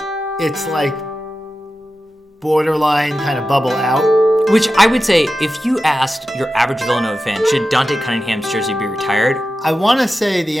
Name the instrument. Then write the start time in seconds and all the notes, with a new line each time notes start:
guzheng
Already playing: C5 D5
0.00 G4
0.54 G3 G4
3.11 G4
3.18 E4
3.67 G3 G4
3.96 A4
4.47 C5
4.65 E5
4.74 D5
5.27 C5
5.77 E5
6.28 E5
6.81 D5
7.36 C5
7.84 C3
7.88 C5
8.43 G4
8.98 G4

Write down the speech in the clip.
it's like borderline kind of bubble out. Which I would say, if you asked your average Villanova fan, should Dante Cunningham's jersey be retired? I want to say the